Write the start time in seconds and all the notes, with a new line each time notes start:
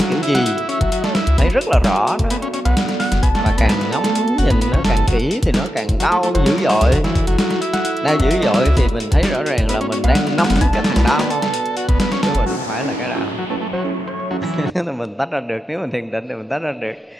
Already playing: E4 F#4 A4
0.00 F#3, snare, closed hi-hat
0.12 snare, closed hi-hat
0.23 E4, closed hi-hat
0.35 F#5, snare, closed hi-hat
0.46 F#5, closed hi-hat
0.58 closed hi-hat
0.69 C#4 E5, closed hi-hat
0.81 F#1 F#3, kick, closed hi-hat
0.92 F#3, closed hi-hat
1.04 A3, snare, closed hi-hat
1.15 E4, snare, closed hi-hat
1.27 C#2, closed hi-hat
1.38 B1 B3 A4 D5, kick, closed hi-hat
1.50 closed hi-hat
1.61 closed hi-hat
1.73 B1, kick, closed hi-hat
1.84 snare, closed hi-hat
1.96 closed hi-hat
2.07 closed hi-hat
2.19 kick, closed hi-hat
2.30 B3, closed hi-hat
2.42 C#4, closed hi-hat
2.54 C#4, closed hi-hat
2.65 B1 B3 F#5, closed hi-hat
2.77 snare, closed hi-hat
2.89 snare, closed hi-hat
3.00 F#5, snare, open hi-hat
3.12 F#1, snare, closed hi-hat
3.23 B1 B3 A5, kick, closed hi-hat
3.35 A3, snare, closed hi-hat
3.46 kick, closed hi-hat
3.58 B1 B3, closed hi-hat
3.69 B3, snare, closed hi-hat
3.81 snare, closed hi-hat
3.92 A4, closed hi-hat
4.04 snare, closed hi-hat
4.15 closed hi-hat
4.28 closed hi-hat
4.38 F#1 F#4, closed hi-hat
4.50 B3, kick, closed hi-hat
4.61 B3, closed hi-hat
4.73 F#1 C#4, kick, closed hi-hat
4.84 A4, snare, closed hi-hat
4.97 closed hi-hat
5.08 F#1 F#3 E4 F#4, kick, closed hi-hat
5.19 closed hi-hat
5.31 closed hi-hat
5.43 F#1, kick, closed hi-hat
5.54 snare, closed hi-hat
5.66 closed hi-hat
5.77 closed hi-hat
5.89 kick, closed hi-hat
6.00 F#3, closed hi-hat
6.12 A3, closed hi-hat
6.23 A3, closed hi-hat
6.35 F#1 F#3 C#5, closed hi-hat
6.46 snare, closed hi-hat
6.58 snare, closed hi-hat
6.69 C#5, snare, open hi-hat
6.81 C#2, snare, closed hi-hat
6.92 F#1 F#3, kick, closed hi-hat
7.04 E3, snare, closed hi-hat
7.15 kick, closed hi-hat
7.27 F#1 F#3, closed hi-hat
7.38 F#3, snare, closed hi-hat
7.50 snare, closed hi-hat
7.61 E4, closed hi-hat
7.73 F#5, snare, closed hi-hat
7.84 F#5, closed hi-hat
7.97 closed hi-hat
8.07 C#4 E5, closed hi-hat
8.20 F#1 F#3, kick, closed hi-hat
8.31 F#3, closed hi-hat
8.42 A3, snare, closed hi-hat
8.54 E4, snare, closed hi-hat
8.66 C#2, closed hi-hat
8.77 B1 B3 D5, kick, closed hi-hat
8.89 closed hi-hat
9.00 closed hi-hat
9.12 B1, kick, closed hi-hat
9.23 snare, closed hi-hat
9.35 closed hi-hat
9.46 closed hi-hat
9.58 kick, closed hi-hat
9.69 B3, closed hi-hat
9.81 C#4, closed hi-hat
9.92 C#4, closed hi-hat
10.04 B1 B3 F#5, closed hi-hat
10.15 snare, closed hi-hat
10.27 snare, closed hi-hat
10.38 F#5, snare, closed hi-hat
10.44 snare, closed hi-hat
10.50 F#1, snare, closed hi-hat
10.56 snare, closed hi-hat
10.61 B1 B3 B4 A5, kick, closed hi-hat
10.73 A3, snare, closed hi-hat
10.84 snare, closed hi-hat
10.96 B1 B3, snare, closed hi-hat
11.07 B3, snare, closed hi-hat
11.19 snare, closed hi-hat
11.30 A4, closed hi-hat
11.42 snare, closed hi-hat
11.54 closed hi-hat
11.66 closed hi-hat
11.77 F#4, closed hi-hat
11.89 B1 B3, kick, closed hi-hat
12.00 B3, snare, closed hi-hat
12.12 C#4, snare, closed hi-hat
12.23 A4, snare, closed hi-hat
12.35 F#1, closed hi-hat
12.46 F#3 C#4 E4 F#4 A4 E5, downlifter
12.81 C#4 E4 F#4 A4
13.15 C#4 E4 F#4 A4, closed hi-hat
13.38 F#3
13.50 A3 C#4 E4 F#4 B4
13.61 A3, closed hi-hat
13.73 F#3 C#5, closed hi-hat
13.84 C#4 E4 F#4 A4, closed hi-hat
13.97 closed hi-hat
14.07 C#5, closed hi-hat
14.20 closed hi-hat
14.31 F#3 C#4 E4 F#4 A4, closed hi-hat
14.42 E3, closed hi-hat
14.54 closed hi-hat
14.66 F#3 C#4 E4 F#4 A4, closed hi-hat